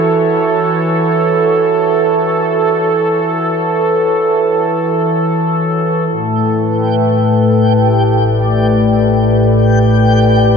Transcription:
0.00 6.07 E3 medium
0.00 7.53 E4 medium
0.00 6.09 F#4 medium
0.00 8.11 A4 medium
0.00 6.09 C#5 medium
6.07 10.56 A1 medium
6.07 10.56 G5 medium
6.12 10.56 A2 medium
6.56 10.56 B4 medium
6.77 10.56 A3 medium
7.71 10.56 G4 medium
8.19 10.56 D5 medium

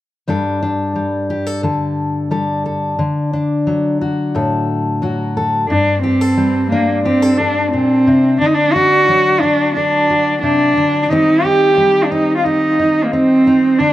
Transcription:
0.28 2.98 G2 medium
0.28 0.94 G3 soft
0.28 0.62 D4 soft
0.28 1.30 A4 soft
0.63 3.33 D4 soft
0.96 2.30 G3 soft
1.30 1.47 G4 medium
1.47 1.63 A4 soft
1.63 2.94 D3 soft
1.63 2.31 A4 soft
2.31 2.94 G3 soft
2.31 2.65 A4 soft
2.66 4.35 A4 soft
2.99 5.65 D3 medium
3.33 5.65 D4 medium
3.67 5.01 F#3 soft
4.01 5.01 F#4 soft
4.35 5.65 A2 medium
4.35 5.36 A4 soft
5.02 5.65 F#3 soft
5.02 5.66 F#4 soft
5.37 5.66 A4 medium
5.69 7.72 G2 medium
5.69 6.00 D4 medium
6.03 6.66 C4 medium
6.03 6.21 G4 medium
6.21 7.05 A4 soft
6.37 8.36 G3 soft
6.71 7.02 A#3 medium
6.71 8.75 D4 soft
7.04 7.39 C4 medium
7.04 7.22 G4 medium
7.22 7.39 A4 soft
7.38 7.71 D4 medium
7.38 8.36 A4 soft
7.72 8.06 A#2 soft
7.72 8.35 C4 medium
8.07 8.40 C3 soft
8.40 10.43 D3 medium
8.40 8.48 D4 medium
8.46 8.56 D#4 medium
8.54 8.75 D4 medium
8.73 9.42 D4 soft
8.73 9.42 F#4 medium
9.08 11.06 F#3 soft
9.41 9.74 D4 medium
9.41 11.12 D4 soft
9.75 10.38 D4 medium
9.75 11.07 A4 soft
10.10 11.06 F#4 soft
10.42 10.76 C3 soft
10.42 11.03 D4 medium
10.77 11.10 D3 medium
11.03 11.11 D4 medium
11.09 13.76 D#3 medium
11.09 11.76 G3 soft
11.09 12.11 C4 soft
11.09 11.45 D#4 medium
11.09 11.43 D#4 soft
11.09 12.45 G4 medium
11.44 12.78 D#4 soft
11.44 12.05 G4 medium
11.78 13.76 G3 medium
12.04 12.12 D4 medium
12.11 13.12 C4 soft
12.11 12.36 D#4 medium
12.36 12.46 F4 medium
12.44 13.06 D#4 medium
12.44 13.80 G4 soft
12.79 13.46 D#4 soft
13.04 13.13 A#3 soft
13.12 13.80 C4 medium
13.12 13.76 C4 soft
13.47 13.76 D#4 soft
13.79 13.93 D3 medium
13.79 13.93 D4 medium

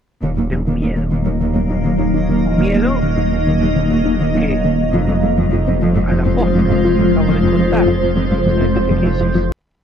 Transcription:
0.22 4.95 D#1 medium
0.22 0.28 D#2 soft
0.22 0.32 D#3 medium
0.22 4.90 F#3 soft
0.22 4.90 A#3 soft
0.22 4.90 D#4 soft
0.22 4.90 D#5 soft
0.37 0.43 D#2 soft
0.37 0.47 F#3 soft
0.52 0.58 D#2 soft
0.52 0.61 F#3 soft
0.67 0.73 D#2 soft
0.67 0.76 D#3 medium
0.82 0.88 D#2 soft
0.82 0.91 D#4 soft
0.96 1.02 D#2 soft
0.96 1.06 A#3 soft
1.11 1.17 D#2 soft
1.11 1.20 D#3 medium
1.25 1.31 D#2 soft
1.25 1.35 F#3 soft
1.40 1.46 D#2 soft
1.40 1.50 D#3 medium
1.55 1.61 D#2 soft
1.55 1.64 A#3 soft
1.69 1.75 D#2 soft
1.69 1.79 D#4 medium
1.84 1.90 D#2 soft
1.84 1.93 D#3 medium
1.99 2.05 D#2 soft
1.99 2.08 D#4 soft
2.14 2.20 D#2 soft
2.14 2.23 D#4 soft
2.29 2.35 D#2 soft
2.29 2.38 D#3 medium
2.58 2.64 D#2 soft
2.58 2.67 D#3 medium
2.73 2.79 D#2 soft
2.73 2.82 F#3 soft
2.88 2.94 D#2 soft
2.88 2.97 F#3 soft
3.02 3.08 D#2 soft
3.02 3.11 D#3 medium
3.17 3.23 D#2 soft
3.17 3.26 D#4 soft
3.32 3.38 D#2 soft
3.32 3.41 A#3 soft
3.47 3.52 D#2 soft
3.47 3.56 D#3 medium
3.61 3.67 D#2 soft
3.61 3.71 F#3 medium
3.76 3.82 D#2 soft
3.76 3.85 D#3 medium
3.91 3.97 D#2 soft
3.91 3.99 A#3 soft
4.05 4.12 D#2 soft
4.05 4.14 D#4 medium
4.20 4.26 D#2 medium
4.20 4.29 D#3 medium
4.35 4.41 D#2 soft
4.35 4.44 D#4 soft
4.50 4.56 D#2 soft
4.50 4.59 D#4 medium
4.64 4.70 D#2 soft
4.64 4.73 D#3 medium
4.93 9.52 F1 medium
4.93 4.99 F2 medium
4.93 9.52 F3 soft
4.93 5.03 F3 medium
4.93 9.52 G#3 medium
4.93 9.52 F4 medium
4.93 9.52 C5 medium
5.08 5.14 F2 soft
5.08 5.17 G#3 soft
5.22 5.28 F2 soft
5.22 5.32 G#3 medium
5.37 5.43 F2 medium
5.37 5.47 F3 medium
5.52 5.58 F2 soft
5.52 5.61 F4 soft
5.67 5.73 F2 soft
5.67 5.76 C4 medium
5.81 5.87 F2 medium
5.81 5.91 F3 medium
5.96 6.02 F2 soft
5.96 6.06 G#3 medium
6.11 6.17 F2 soft
6.11 6.20 F3 medium
6.25 6.31 F2 soft
6.25 6.35 C4 soft
6.40 6.46 F2 soft
6.40 6.49 F4 medium
6.55 6.61 F2 medium
6.55 6.64 F3 medium
6.70 6.76 F2 soft
6.70 6.79 F4 soft
6.84 6.90 F2 soft
6.84 6.93 F4 medium
6.99 7.05 F2 medium
6.99 7.08 F3 medium
7.28 7.34 F2 medium
7.28 7.38 F3 medium
7.43 7.49 F2 soft
7.43 7.53 G#3 soft
7.58 7.64 F2 soft
7.58 7.67 G#3 medium
7.72 7.78 F2 medium
7.72 7.82 F3 medium
7.87 7.93 F2 soft
7.87 7.97 F4 medium
8.02 8.08 F2 soft
8.02 8.11 C4 soft
8.16 8.22 F2 medium
8.16 8.26 F3 medium
8.31 8.37 F2 soft
8.31 8.40 G#3 soft
8.46 8.52 F2 soft
8.46 8.55 F3 medium
8.61 8.67 F2 soft
8.61 8.70 C4 soft
8.75 8.81 F2 soft
8.75 8.85 F4 medium
8.90 8.96 F2 soft
8.90 9.00 F3 medium
9.04 9.11 F2 soft
9.04 9.15 F4 soft
9.20 9.26 F2 soft
9.20 9.29 F4 medium
9.34 9.40 F2 soft
9.34 9.44 F3 medium

